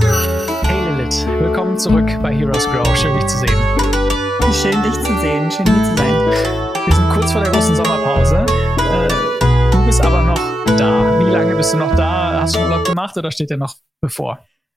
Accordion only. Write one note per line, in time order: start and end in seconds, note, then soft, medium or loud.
0.00 0.44 C#4 medium
0.47 0.62 C#4 medium
0.63 2.48 A3 medium
2.53 2.82 A4 medium
2.85 3.43 G4 medium
3.48 3.76 A4 medium
3.79 3.85 G4 medium
3.86 3.91 A4 medium
3.93 4.08 G4 medium
4.10 4.38 B4 medium
4.41 4.69 G4 medium
4.73 5.01 F#4 medium
5.03 5.61 D4 medium
5.65 5.94 E4 medium
5.96 6.33 G4 medium
6.35 6.42 G4 medium
6.42 6.72 F#4 medium
6.73 6.87 E4 medium
6.88 7.18 E4 medium
7.21 7.44 E4 medium
7.43 7.51 C#5 medium
7.52 7.81 A4 medium
7.84 8.42 G#4 medium
8.45 8.75 A4 medium
8.77 9.06 G#4 medium
9.09 9.38 B4 medium
9.40 9.69 G#4 medium
9.71 10.00 F#4 medium
10.04 10.32 E4 medium
10.34 10.63 F#4 medium
10.64 12.49 E4 loud
12.55 12.84 A4 medium
12.86 12.93 G4 medium